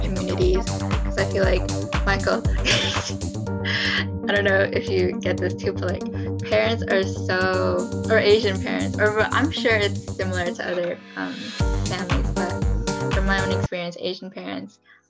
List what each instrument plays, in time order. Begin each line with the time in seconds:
Already playing: analog synth pad G3 D4 D5
0.04 acid bass A#2, mid tom, shaker
0.16 acid bass G2, open hi-hat, shaker
0.29 acid bass G2, closed hi-hat, shaker
0.42 acid bass F2, kick, closed hi-hat, shaker
0.55 acid bass A#3
0.67 acid bass G2, mid tom, open hi-hat, shaker
0.80 acid bass G2, closed hi-hat, shaker
0.92 acid bass A#2, kick, clap, closed hi-hat, shaker
1.06 acid bass G2
1.18 acid bass G2, mid tom, open hi-hat, shaker
1.31 acid bass F2, closed hi-hat, shaker
1.43 acid bass A#3, kick, closed hi-hat, shaker
1.56 acid bass G2, shaker
1.69 acid bass G2, mid tom, open hi-hat, shaker
1.82 acid bass A#2, closed hi-hat, shaker
1.94 acid bass G2, kick, clap, closed hi-hat, shaker
2.07 acid bass G2, mid tom, shaker
2.20 acid bass F2, open hi-hat, shaker
2.33 acid bass A#3, closed hi-hat, shaker
2.44 acid bass G2, kick, closed hi-hat, shaker
2.57 acid bass G2, clap, shaker
2.70 acid bass A#2, open hi-hat, shaker
2.83 acid bass G2, closed hi-hat, shaker
2.95 acid bass G2, clap, closed hi-hat, shaker
3.09 acid bass G2, shaker
3.21 acid bass F2, open hi-hat, shaker
3.34 acid bass A2, closed hi-hat, shaker
3.47 acid bass G2, analog synth pad G3 D4 A#4, tine electric piano G3 D4 A#4, closed hi-hat
3.60 acid bass G2
3.72 acid bass A#2
3.85 acid bass G2, closed hi-hat
3.97 acid bass G2, closed hi-hat
4.11 acid bass F2
4.23 acid bass A#3
4.36 acid bass G2, closed hi-hat
4.48 acid bass G2, closed hi-hat
4.61 acid bass A#2
4.74 acid bass G2
4.87 acid bass G2, closed hi-hat
4.99 acid bass F2, closed hi-hat
5.12 acid bass A#3
5.25 acid bass G2
5.38 acid bass G2, closed hi-hat
5.50 acid bass A#2, closed hi-hat
5.63 acid bass G2
5.75 acid bass G2
5.88 acid bass F2, closed hi-hat
6.01 acid bass A#3, closed hi-hat
6.14 acid bass G2
6.26 acid bass G2
6.39 acid bass A#2, closed hi-hat
6.52 acid bass G2, closed hi-hat
6.65 acid bass G2
6.77 acid bass F2
6.90 acid bass A#3, closed hi-hat
7.03 acid bass G2, closed hi-hat
7.16 acid bass G2
7.28 acid bass A#2
7.41 acid bass G2, closed hi-hat
7.53 acid bass G2, tine electric piano G3 D4 A#4, analog synth pad C4, closed hi-hat, shaker
7.67 acid bass F2
7.79 acid bass A#3, shaker
7.92 acid bass G2, closed hi-hat, shaker
8.03 acid bass G2, closed hi-hat, shaker
8.17 acid bass A#2
8.30 acid bass G2, shaker
8.43 acid bass G2, closed hi-hat, shaker
8.55 acid bass F2, closed hi-hat, shaker
8.68 acid bass A#3
8.80 acid bass G2, shaker
8.94 acid bass G2, closed hi-hat, shaker
9.06 acid bass A#2, closed hi-hat, shaker
9.19 acid bass G2, shaker
9.31 acid bass G2, shaker
9.45 acid bass F2, closed hi-hat, shaker
9.57 acid bass A#3, closed hi-hat, shaker
9.70 acid bass G2, shaker
9.82 acid bass G2, shaker
9.95 acid bass A#2, closed hi-hat, shaker
10.08 acid bass G2, closed hi-hat, shaker
10.21 acid bass G2, shaker
10.33 acid bass F2, shaker
10.46 acid bass A#3, closed hi-hat, shaker
10.59 reverse cymbal
11.60 acid bass G2, tine electric piano G3 D4 A#4, analog synth pad G3 D4 A#4, kick, closed hi-hat, crash, shaker
11.73 acid bass G2, shaker
11.86 acid bass A#2, mid tom, open hi-hat, shaker
11.99 acid bass G3, closed hi-hat, shaker
12.11 acid bass C3, kick, clap, closed hi-hat, shaker
12.24 acid bass G2, mid tom, shaker
12.36 tine electric piano G3 D4 A#4, acid bass G3, open hi-hat, shaker
12.50 acid bass G2, closed hi-hat, shaker
12.62 acid bass G2, kick, closed hi-hat, shaker
12.75 acid bass A#2
12.87 tine electric piano G3 D4 A#4, acid bass G3, mid tom, open hi-hat, shaker
13.00 acid bass C3, closed hi-hat, shaker
13.12 acid bass G2, kick, clap, closed hi-hat, shaker
13.26 acid bass G3, shaker
13.38 acid bass G2, tine electric piano G3 D4 A#4, mid tom, open hi-hat, shaker
13.51 acid bass G2, closed hi-hat, shaker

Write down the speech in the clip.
communities because I feel like Michael I don't know if you get this too, but like parents are so, or Asian parents, or I'm sure it's similar to other um, families, but from my own experience, Asian parents,